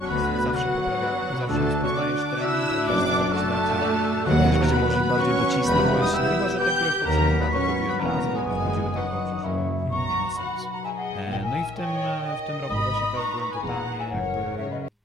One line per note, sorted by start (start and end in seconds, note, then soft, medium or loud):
0.00 0.11 B2 medium
0.00 2.71 F#3 medium
0.00 0.20 B3 medium
0.00 1.45 B3 medium
0.00 0.31 D4 medium
0.00 0.43 F#4 medium
0.00 1.45 F#4 medium
0.00 0.55 B4 medium
0.00 0.66 D5 medium
0.00 0.78 F#5 medium
0.00 1.45 F#6 medium
0.08 0.48 D2 medium
0.08 0.49 D2 medium
0.08 1.48 D3 medium
0.08 0.48 D3 medium
0.08 1.46 B3 medium
0.08 0.57 B3 medium
0.08 0.57 B4 medium
0.08 0.55 B5 loud
0.08 0.54 B5 medium
0.21 1.50 B3 medium
0.33 1.36 D4 medium
0.44 1.25 F#4 medium
0.55 1.47 F#3 medium
0.55 1.48 F#4 medium
0.55 0.64 F#4 medium
0.55 1.13 B4 medium
0.55 0.64 B4 medium
0.55 1.40 F#5 loud
0.55 1.45 F#5 medium
0.67 1.02 D5 medium
0.79 2.17 F#5 medium
0.91 1.51 B5 medium
1.02 1.10 F#4 medium
1.02 1.10 B4 medium
1.02 2.06 D5 medium
1.15 1.51 B4 medium
1.26 1.83 F#4 medium
1.37 1.72 D4 medium
1.42 1.49 B5 medium
1.47 1.87 D2 medium
1.47 1.87 D2 loud
1.47 1.87 D3 loud
1.47 2.90 D3 medium
1.47 1.83 A3 medium
1.47 4.23 D4 medium
1.47 4.27 D4 medium
1.47 4.23 F#4 medium
1.47 1.83 A4 medium
1.47 1.83 A5 loud
1.47 1.82 A5 medium
1.47 4.23 F#6 medium
1.61 3.10 A3 medium
1.73 2.74 D4 medium
1.84 1.88 C#4 medium
1.84 2.63 F#4 medium
1.84 1.89 C#5 medium
1.84 1.95 C#6 medium
1.84 1.95 C#6 loud
1.95 2.41 D4 medium
1.95 2.05 F#4 medium
1.95 2.51 A4 medium
1.95 2.40 D5 medium
1.95 2.05 D5 medium
1.95 2.42 D6 loud
1.95 2.39 D6 medium
2.07 2.39 D5 medium
2.18 3.68 F#5 medium
2.29 4.28 A5 medium
2.40 2.88 E4 medium
2.40 2.51 F#4 medium
2.40 3.56 D5 medium
2.40 2.51 D5 medium
2.40 2.87 E5 loud
2.40 2.88 E6 loud
2.40 2.84 E6 loud
2.53 3.45 A4 medium
2.64 3.33 F#4 medium
2.75 3.21 D4 medium
2.87 3.26 F#1 medium
2.87 3.26 F#1 loud
2.87 4.28 F#2 medium
2.87 3.27 F#2 loud
2.87 3.34 D4 loud
2.87 3.34 D5 loud
2.87 3.33 D6 loud
2.87 3.31 D6 loud
2.99 4.36 F#3 medium
3.11 4.13 A3 medium
3.22 4.02 D4 medium
3.32 4.25 A3 loud
3.32 3.42 F#4 medium
3.32 3.91 F#4 medium
3.32 4.27 A4 loud
3.32 3.42 D5 medium
3.32 4.25 A5 loud
3.32 4.23 A5 medium
3.46 3.79 A4 medium
3.58 4.29 D5 medium
3.69 4.95 F#5 medium
3.81 3.89 F#4 medium
3.81 3.89 D5 medium
3.92 4.60 F#4 medium
4.03 4.29 D4 medium
4.14 4.28 A3 medium
4.25 4.65 D#2 loud
4.25 4.66 D#2 loud
4.25 5.68 D#3 medium
4.25 4.62 F#3 loud
4.25 6.88 B3 medium
4.25 6.89 B3 medium
4.25 5.63 F#4 medium
4.25 4.63 F#4 loud
4.25 4.61 F#5 loud
4.25 4.59 F#5 medium
4.25 5.62 F#6 medium
4.37 5.68 F#3 medium
4.49 4.71 B3 medium
4.61 4.73 A#3 medium
4.61 5.18 F#4 medium
4.61 4.75 A#4 loud
4.61 4.73 A#5 medium
4.61 4.74 A#5 loud
4.72 5.30 B3 medium
4.72 5.19 B3 medium
4.72 4.82 F#4 medium
4.72 5.21 B4 medium
4.72 4.83 B4 medium
4.72 5.20 B5 loud
4.72 5.17 B5 medium
4.84 5.06 B4 medium
4.96 5.68 F#5 medium
5.08 6.00 B4 medium
5.19 5.66 C#4 loud
5.19 5.41 F#4 medium
5.19 5.28 F#4 medium
5.19 5.28 B4 medium
5.19 5.52 C#5 loud
5.19 5.66 C#6 loud
5.19 5.63 C#6 loud
5.31 5.53 B3 medium
5.42 5.68 F#4 medium
5.55 5.89 B3 medium
5.64 6.05 E1 medium
5.64 6.05 E1 loud
5.64 6.05 E2 loud
5.64 7.08 E3 medium
5.64 6.01 B3 medium
5.64 6.88 G4 medium
5.64 6.00 B4 loud
5.64 6.00 B5 loud
5.64 6.00 B5 medium
5.64 6.78 G6 medium
5.78 7.08 G3 medium
5.90 6.95 B3 medium
6.01 6.07 D#4 medium
6.01 6.24 B4 medium
6.01 6.07 D#5 medium
6.01 6.12 D#6 medium
6.01 6.06 D#6 loud
6.12 6.59 E4 medium
6.12 6.22 G4 medium
6.12 6.22 B4 medium
6.12 6.58 E5 loud
6.12 6.58 E6 loud
6.12 6.57 E6 medium
6.25 6.59 B4 medium
6.48 7.09 G5 medium
6.59 7.06 G4 loud
6.59 6.68 G4 medium
6.59 6.82 B4 medium
6.59 6.68 B4 medium
6.59 7.08 G5 loud
6.59 7.05 G6 loud
6.59 7.04 G6 medium
6.72 7.09 G4 medium
6.96 7.29 B3 medium
7.05 7.45 D#2 medium
7.05 7.46 D#2 medium
7.05 8.03 D#3 medium
7.05 7.41 A#3 loud
7.05 9.39 B3 medium
7.05 8.87 B3 medium
7.05 7.98 F#4 medium
7.05 7.40 A#4 loud
7.05 7.40 A#5 loud
7.05 7.39 A#5 medium
7.05 8.02 B6 medium
7.19 8.02 F#3 medium
7.30 9.46 B3 medium
7.41 7.46 B3 medium
7.41 7.46 B4 medium
7.41 7.63 B4 medium
7.41 7.52 B5 medium
7.41 7.54 B5 medium
7.52 7.88 C#4 medium
7.52 8.02 F#4 medium
7.52 7.62 F#4 medium
7.52 7.62 B4 medium
7.52 7.88 C#5 medium
7.52 7.87 C#6 loud
7.52 7.86 C#6 medium
7.65 8.35 B4 medium
7.77 9.32 B5 medium
7.88 8.00 B3 medium
7.88 8.02 B4 medium
7.88 8.02 F#5 medium
7.88 7.99 B5 medium
7.88 7.93 B5 medium
7.99 8.40 E1 medium
7.99 8.39 E2 medium
7.99 8.50 E3 medium
7.99 8.36 A#3 medium
7.99 8.47 C#4 medium
7.99 8.08 C#4 medium
7.99 8.34 A#4 medium
7.99 8.09 B4 medium
7.99 8.33 A#5 medium
7.99 8.35 A#5 medium
7.99 8.47 C#6 medium
8.12 8.50 G#3 medium
8.24 8.50 C#4 soft
8.35 8.47 G#3 medium
8.35 8.41 G#4 medium
8.35 8.95 B4 medium
8.35 8.47 G#5 medium
8.35 8.46 G#5 medium
8.46 8.88 F#1 medium
8.46 9.43 F#2 medium
8.46 8.88 F#2 medium
8.46 8.95 G#3 medium
8.46 9.42 D#4 medium
8.46 8.94 G#4 medium
8.46 8.95 G#5 medium
8.46 8.94 G#5 medium
8.46 9.44 D#6 medium
8.60 9.46 D#3 medium
8.72 9.67 F#3 soft
8.84 9.46 D#4 soft
8.95 9.44 F#3 medium
8.95 9.35 B3 medium
8.95 9.04 D#4 medium
8.95 9.43 F#4 medium
8.95 9.05 B4 medium
8.95 9.46 B4 medium
8.95 9.44 F#5 medium
8.95 9.41 F#5 soft
9.08 10.84 F#4 medium
9.20 9.46 D#5 medium
9.33 9.43 D#4 medium
9.33 9.46 B5 medium
9.42 9.84 F#1 medium
9.42 9.83 F#2 medium
9.42 9.94 F#2 medium
9.42 9.67 A#3 medium
9.42 9.67 C#4 medium
9.42 9.52 C#4 medium
9.42 9.91 E4 medium
9.42 9.52 A#4 medium
9.42 9.68 C#6 medium
9.56 9.94 C#3 soft
9.68 10.15 F#3 soft
9.80 9.94 C#4 medium
9.90 10.29 B1 medium
9.90 10.29 B2 medium
9.90 11.34 B2 medium
9.90 10.82 F#4 medium
9.90 10.36 A#5 medium
9.90 10.39 C#6 loud
9.90 10.36 C#6 medium
10.16 11.34 F#3 soft
10.37 11.08 D#4 soft
10.37 10.73 D#5 medium
10.37 10.72 F#5 medium
10.37 10.73 B5 medium
10.37 10.72 B5 medium
10.63 11.34 B4 soft
10.73 10.85 F#5 medium
10.73 10.79 A#5 medium
10.73 10.85 A#5 medium
10.84 11.34 F#4 medium
10.84 11.31 G#4 medium
10.84 11.20 D#5 medium
10.84 10.89 E5 medium
10.84 10.90 G#5 medium
10.84 10.97 G#5 medium
10.97 11.29 D#5 medium
10.97 11.31 F#5 medium
11.09 11.77 D#4 soft
11.30 11.69 A#1 medium
11.30 11.69 A#2 medium
11.30 12.73 A#2 medium
11.30 11.77 A#4 medium
11.30 11.35 D#5 medium
11.30 11.37 G5 medium
11.30 11.43 G5 medium
11.42 11.78 E5 medium
11.42 11.77 G#5 medium
11.56 12.73 A#3 soft
11.77 12.46 D#4 medium
11.77 12.12 C#5 medium
11.77 12.24 C#5 medium
11.77 12.47 D#5 medium
11.77 12.46 G5 medium
11.77 12.44 G5 medium
12.02 12.73 C#5 medium
12.23 12.73 A#4 medium
12.23 12.58 C#5 medium
12.23 13.15 D#5 medium
12.48 13.16 D#4 medium
12.70 13.07 G#1 medium
12.70 13.07 G#2 medium
12.70 13.66 G#2 medium
12.70 13.14 B5 medium
12.70 13.13 D#6 medium
12.70 13.13 D#6 loud
12.94 14.13 B3 medium
13.15 13.86 D#4 medium
13.15 13.52 B4 medium
13.15 13.64 B4 medium
13.15 13.52 A#5 medium
13.15 13.53 C#6 medium
13.15 13.50 C#6 medium
13.41 14.14 B4 medium
13.52 13.64 G#5 medium
13.52 13.62 B5 medium
13.52 13.63 B5 medium
13.62 14.01 E1 medium
13.62 14.01 E2 medium
13.62 14.13 E2 medium
13.62 13.99 G#4 medium
13.62 14.11 G#4 medium
13.62 13.99 F#5 medium
13.62 13.98 A#5 medium
13.87 14.13 D#4 soft
13.87 14.13 G#4 soft
13.99 14.11 E5 medium
13.99 14.10 G#5 medium
13.99 14.05 G#5 medium
14.10 14.49 F#1 medium
14.10 14.88 F#2 soft
14.10 14.49 F#2 medium
14.10 14.88 A#4 medium
14.10 14.58 C#5 medium
14.10 14.57 F#5 medium
14.10 14.56 F#5 medium
14.35 14.88 A#3 soft
14.58 14.88 C#3 medium
14.58 14.88 C#4 soft
14.58 14.88 A#4 soft
14.58 14.71 C#5 medium
14.58 14.64 E5 medium
14.58 14.70 E5 medium
14.71 14.77 B4 soft
14.71 14.82 D#5 medium
14.71 14.77 D#5 medium
14.82 14.88 F#4 soft
14.82 14.88 C#5 soft
14.82 14.88 E5 medium